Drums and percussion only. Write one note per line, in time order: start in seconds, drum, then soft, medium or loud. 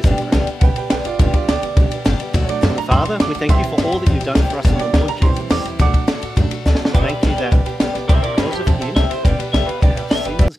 0.04 kick loud
0.04 ride medium
0.18 ride medium
0.32 snare loud
0.32 ride medium
0.47 ride medium
0.61 kick loud
0.61 ride medium
0.76 ride medium
0.90 snare loud
0.90 ride loud
1.05 ride medium
1.19 kick loud
1.19 ride medium
1.34 kick medium
1.34 ride medium
1.49 snare loud
1.49 ride medium
1.63 ride medium
1.77 kick loud
1.77 ride medium
1.91 ride medium
2.06 snare loud
2.06 ride medium
2.20 ride medium
2.34 kick loud
2.34 ride medium
2.49 ride medium
2.63 snare loud
2.63 ride medium
2.78 ride medium
2.91 kick loud
2.91 ride medium
3.05 ride medium
3.20 snare loud
3.20 ride medium
3.35 ride medium
3.49 kick loud
3.49 ride medium
3.64 ride medium
3.78 snare loud
3.78 ride medium
3.92 ride medium
4.06 kick loud
4.06 ride medium
4.21 ride medium
4.35 snare loud
4.35 ride loud
4.50 snare soft
4.50 ride medium
4.65 kick loud
4.65 ride loud
4.79 ride medium
4.94 snare loud
4.94 ride medium
5.08 ride medium
5.22 kick loud
5.22 ride medium
5.36 ride medium
5.51 snare loud
5.51 ride medium
5.65 ride medium
5.80 kick loud
5.80 ride medium
5.94 kick medium
5.94 ride medium
6.08 snare loud
6.08 ride medium
6.23 ride medium
6.37 kick loud
6.37 ride medium
6.51 ride medium
6.66 snare medium
6.75 snare medium
6.85 snare loud
6.94 kick loud
6.94 ride medium
7.09 ride medium
7.23 snare loud
7.23 ride medium
7.38 ride medium
7.52 kick loud
7.52 ride medium
7.66 ride medium
7.80 snare loud
7.80 ride medium
7.95 snare soft
7.95 ride medium
8.09 kick loud
8.09 ride medium
8.24 ride medium
8.38 snare loud
8.38 ride medium
8.53 ride medium
8.67 kick loud
8.67 ride loud
8.82 ride medium
8.96 snare loud
8.96 ride medium
9.11 snare soft
9.11 ride medium
9.25 kick loud
9.25 ride loud
9.40 ride medium
9.54 snare loud
9.54 ride medium
9.69 ride medium
9.82 kick loud
9.82 ride medium
9.97 ride medium
10.11 snare loud
10.11 ride medium
10.25 ride medium
10.39 kick loud
10.39 ride medium